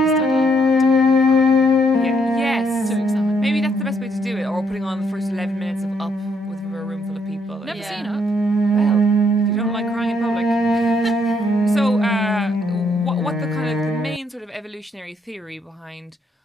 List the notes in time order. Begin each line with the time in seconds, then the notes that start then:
Already playing: D#4
0.24 C4
1.94 A#3
2.84 G#3
3.80 G3
7.95 G#3
9.66 A#3
11.42 G#3
12.05 G3
12.61 F3
13.21 D#3